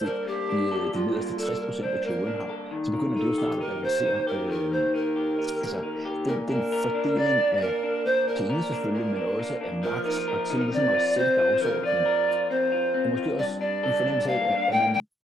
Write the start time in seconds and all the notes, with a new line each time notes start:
Already playing: G2 A#3 A4
0.05 D4 A#4
0.27 A#3 G4
0.49 D4
0.72 A4
0.94 G2 F4
1.16 A#3
1.38 D4 A4
1.60 A#4
1.82 D4 C5
2.05 A#3 A#4
2.27 D4
2.49 A4
2.71 D#3
2.93 A#3
3.16 D#4 A4
3.38 G4
3.61 D#4 A#4
3.83 A#3 C5
4.05 D#4
4.27 G4 A#4
4.50 D#3 A#4
4.72 A#3 C5
4.94 D#4 A#4
5.16 G4
5.38 D#4
5.61 A#3
5.83 D#4
6.05 G4
6.27 A#2 A#4
6.50 D4 A#4
6.72 A#4
6.94 D4
7.16 A#3 D5
7.39 D4
7.61 A#3 A#4
7.83 D4
8.05 A#2 C5
8.27 D4 A#4
8.50 A#4
8.72 D4
8.94 A#3 A#4
9.17 D4
9.39 A#3
9.61 D4
9.83 F3 A#4
10.05 D#4 A#4
10.17 F4
10.28 A#4
10.50 D#4
10.61 F4
10.72 C4 D5
10.94 F4
11.17 C4 C5
11.38 F4
11.61 F3 A#4
11.83 F4 D5
12.06 A#4
12.28 F4
12.50 C4 C5
12.72 F4
12.94 C4
13.16 F4
13.39 G2 D5
13.61 D4 D5
13.83 A4
14.05 D4
14.27 A#3 F5
14.50 D4
14.71 A#3 G5
14.94 D4 G5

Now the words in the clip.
de, de, øh, de nederste 60 procent af kloden har, så begynder det jo snart at balancere. Øh, altså den, den fordeling af penge selvfølgelig, men også af magt, og til ligesom at sætte dagsordenen, og måske også en fornemmelse af, at man,